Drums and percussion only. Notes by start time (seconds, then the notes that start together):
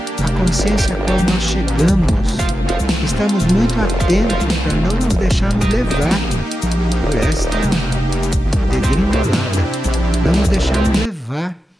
0.07 closed hi-hat
0.18 closed hi-hat, shaker
0.27 closed hi-hat
0.47 closed hi-hat
0.68 closed hi-hat
0.78 kick, shaker
0.88 closed hi-hat
1.08 closed hi-hat
1.19 shaker
1.28 snare, closed hi-hat
1.48 closed hi-hat
1.68 closed hi-hat
1.79 closed hi-hat, shaker
1.88 kick, closed hi-hat, shaker
2.08 kick, closed hi-hat
2.29 closed hi-hat
2.39 kick, shaker
2.49 closed hi-hat
2.69 closed hi-hat
2.80 shaker
2.89 snare, closed hi-hat
3.09 closed hi-hat, shaker
3.29 closed hi-hat
3.40 closed hi-hat, shaker
3.49 closed hi-hat
3.70 closed hi-hat
3.90 closed hi-hat
4.00 kick, closed hi-hat, shaker
4.10 closed hi-hat
4.30 closed hi-hat
4.41 shaker
4.50 snare, closed hi-hat
4.70 closed hi-hat
4.90 closed hi-hat
5.01 closed hi-hat, shaker
5.10 kick, closed hi-hat, shaker
5.31 kick, closed hi-hat
5.51 closed hi-hat
5.62 kick, shaker
5.71 closed hi-hat
5.91 closed hi-hat
6.02 shaker
6.11 snare, closed hi-hat
6.31 closed hi-hat, shaker
6.51 closed hi-hat
6.62 closed hi-hat, shaker
6.72 closed hi-hat
6.92 closed hi-hat
7.12 closed hi-hat
7.23 kick, shaker
7.32 closed hi-hat
7.52 closed hi-hat
7.63 shaker
7.72 snare, closed hi-hat
7.92 closed hi-hat
8.12 closed hi-hat
8.23 closed hi-hat, shaker
8.33 kick, closed hi-hat, shaker
8.53 kick, closed hi-hat
8.73 closed hi-hat
8.84 kick, shaker
8.93 closed hi-hat
9.13 closed hi-hat
9.24 shaker
9.33 snare, closed hi-hat
9.53 closed hi-hat, shaker
9.74 closed hi-hat
9.84 closed hi-hat, shaker
9.94 closed hi-hat
10.14 closed hi-hat
10.34 snare, closed hi-hat
10.45 kick, shaker
10.54 closed hi-hat
10.74 closed hi-hat
10.85 shaker
10.94 snare, closed hi-hat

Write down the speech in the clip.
a consciência a qual nós chegamos. Estamos muito atentos para não nos deixarmos levar por esta degringolada, não nos deixarmos levar